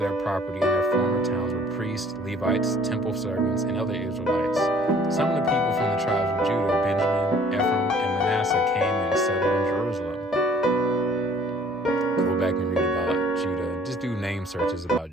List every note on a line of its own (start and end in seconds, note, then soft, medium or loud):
0.00 0.60 D4 medium
0.00 0.66 B4 medium
0.62 0.92 F#4 medium
0.62 0.94 D5 medium
0.92 1.80 B2 medium
0.92 1.81 F#3 soft
0.92 1.51 D4 medium
0.92 1.50 B4 medium
2.45 3.35 B2 soft
2.45 3.35 A3 soft
2.45 3.36 D#4 medium
3.36 3.64 B2 soft
3.36 3.64 A3 soft
3.36 3.64 D#4 soft
4.26 4.56 D#4 medium
4.26 4.58 B4 medium
4.56 5.15 G4 medium
4.56 5.20 D5 medium
4.88 7.27 E3 soft
4.88 7.27 G3 soft
4.88 7.28 B3 medium
5.17 5.48 G4 medium
5.17 5.49 E5 medium
5.48 5.78 B4 medium
5.48 5.77 F#5 medium
5.77 6.08 G4 medium
5.77 6.06 E5 medium
6.08 6.39 G4 medium
6.08 6.40 E5 medium
6.38 6.69 D4 medium
6.38 6.68 B4 medium
6.69 7.00 G4 medium
6.69 7.01 D5 medium
6.98 7.58 B4 medium
6.98 7.62 E5 medium
7.31 9.70 F#3 soft
7.31 9.71 B3 soft
7.31 9.71 C#4 medium
7.60 7.91 A4 medium
7.60 7.92 F#5 medium
7.90 8.00 B4 medium
7.90 7.97 G5 medium
8.20 8.52 A4 medium
8.20 8.49 F#5 medium
8.50 8.82 B4 medium
8.50 8.83 F#5 medium
8.81 9.12 E4 medium
8.81 9.10 C#5 medium
9.12 9.43 F#4 medium
9.12 9.41 C#5 medium
9.42 10.32 D4 medium
9.42 10.37 B4 medium
10.33 10.64 F#4 medium
10.33 10.65 D5 medium
10.63 11.53 B2 soft
10.63 11.53 F#3 soft
10.63 11.84 D4 medium
10.63 11.90 B4 loud
11.85 12.17 C#4 medium
11.85 12.80 A#4 medium
12.17 14.56 F#3 medium
12.17 14.56 A#3 soft
12.17 13.08 C#4 medium
12.76 13.07 F#4 medium
12.76 13.09 C#5 medium
13.07 13.96 C#4 medium
13.07 13.95 A#4 medium
14.59 14.68 D4 medium
14.59 14.66 B4 medium
14.89 14.98 B2 medium
14.89 14.98 F#3 soft
14.89 14.98 D4 medium
14.89 14.98 B4 medium